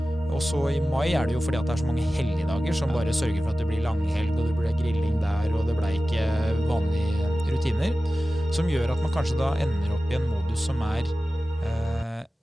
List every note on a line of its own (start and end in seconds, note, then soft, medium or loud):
0.00 12.03 D#2 medium
0.00 12.03 D#3 medium
0.00 12.03 A#3 medium
0.00 12.03 D#4 medium
0.00 4.70 A#4 medium
0.00 12.03 A#4 medium
0.00 9.45 D#5 medium
4.44 12.03 G#4 medium
9.19 12.03 C#5 medium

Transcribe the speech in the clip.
Og så i mai er det jo fordi at det er så mange helligdager som Ja. bare sørger for at det blir langhelg, og det ble grilling der, og det blei ikke vanlige rutiner. Som gjør at man kanskje da ender opp i en modus som er eh,